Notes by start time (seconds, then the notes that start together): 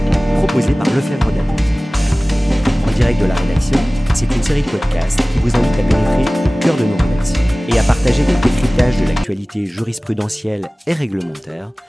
Already playing: D1 D#3 G3 A#3 D4
0.11 D#3 G3 A#3, kick, ride, darbuka tek
0.15 D4
0.49 ride, darbuka tek
0.67 kick, darbuka tek
0.85 snare, ride, darbuka tek
1.21 D1, kick, ride, darbuka tek, darbuka dum
1.39 darbuka tek
1.58 A1, ride, darbuka tek
1.94 G1, open hi-hat, darbuka tek
2.12 kick, darbuka tek
2.29 D#3 G3 A#3 D4, ride, darbuka tek
2.50 snare
2.65 D1, snare, ride, darbuka tek, darbuka dum
2.84 snare, darbuka tek
3.01 D1 F3 A3 C4 D4, kick, ride, darbuka tek
3.20 ride
3.37 ride, darbuka tek
3.56 kick, darbuka tek
3.73 snare, ride, darbuka tek
4.10 kick, ride, darbuka tek
4.29 snare, darbuka tek
4.46 D1, ride, darbuka tek
4.66 snare
4.82 D1, ride, darbuka tek
5.01 ride, darbuka tek
5.18 snare, ride, darbuka tek
5.38 kick
5.54 F3 A3 C4 D4, ride, darbuka tek
5.73 ride, darbuka tek
5.90 F3 A3 C4, kick, ride, darbuka tek
5.94 D4
6.26 ride, darbuka tek
6.46 kick, darbuka tek
6.62 snare, ride, darbuka tek
6.99 D1, kick, ride, darbuka tek, darbuka dum
7.18 darbuka tek
7.35 A1, ride, darbuka tek
7.71 G1, open hi-hat, darbuka tek
7.90 kick, darbuka tek
8.07 F3 A3 C4 D4, ride, darbuka tek
8.27 snare
8.43 D1, snare, ride, darbuka tek, darbuka dum
8.62 snare, darbuka tek
8.79 D1 D#3 G3 A#3, kick, ride, darbuka tek
8.83 D4
8.99 ride
9.16 ride, darbuka tek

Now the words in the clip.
proposé par Lefebvre Dalloz. En direct de la rédaction, c'est une série de podcasts qui vous invite à pénétrer au cœur de nos rédactions et à partager le décryptage de l'actualité jurisprudentielle et réglementaire